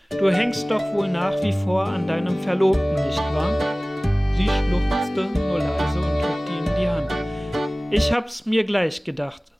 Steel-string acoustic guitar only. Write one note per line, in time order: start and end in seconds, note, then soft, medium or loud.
0.12 0.53 D3 medium
0.55 0.96 D3 medium
0.55 0.97 A3 medium
0.55 0.97 D4 medium
0.55 0.97 F#4 medium
0.98 1.40 D3 medium
0.98 1.40 A3 medium
0.98 1.41 D4 medium
0.98 1.41 F#4 medium
1.42 2.25 G2 medium
1.85 2.27 D3 medium
1.85 2.28 G3 medium
1.85 2.28 B3 medium
1.85 2.28 G4 medium
2.28 2.71 D3 medium
2.28 2.71 G3 medium
2.28 2.71 B3 medium
2.28 2.72 G4 medium
2.73 3.14 D3 medium
3.15 3.58 D3 medium
3.15 3.58 A3 medium
3.15 3.59 D4 medium
3.15 3.59 F#4 medium
3.59 4.02 D3 medium
3.59 4.02 A3 medium
3.59 4.02 D4 medium
3.59 4.03 F#4 medium
4.03 4.87 G2 medium
4.46 4.89 D3 medium
4.46 4.89 G3 medium
4.46 4.89 B3 medium
4.46 4.90 G4 medium
4.90 5.13 D3 medium
4.90 5.14 G3 medium
4.90 5.14 B3 medium
4.90 5.14 G4 medium
5.15 5.35 B3 medium
5.15 5.34 G4 medium
5.35 5.77 D3 medium
5.78 6.20 D3 medium
5.78 6.21 A3 medium
5.78 6.21 D4 medium
5.78 6.21 F#4 medium
6.22 6.64 D3 medium
6.22 6.64 A3 medium
6.22 6.65 D4 medium
6.22 6.65 F#4 medium
6.66 7.49 A2 medium
7.09 7.51 D3 medium
7.09 7.51 A3 medium
7.09 7.52 D4 medium
7.09 7.52 F#4 medium
7.52 7.94 D3 medium
7.52 7.95 A3 medium
7.52 7.95 D4 medium
7.52 7.96 F#4 medium
7.96 8.13 D3 medium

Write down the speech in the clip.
Du hängst doch wohl nach wie vor an deinem Verlobten, nicht wahr? Sie schluchzte nur leise und drückte ihm die Hand. Ich hab's mir gleich gedacht.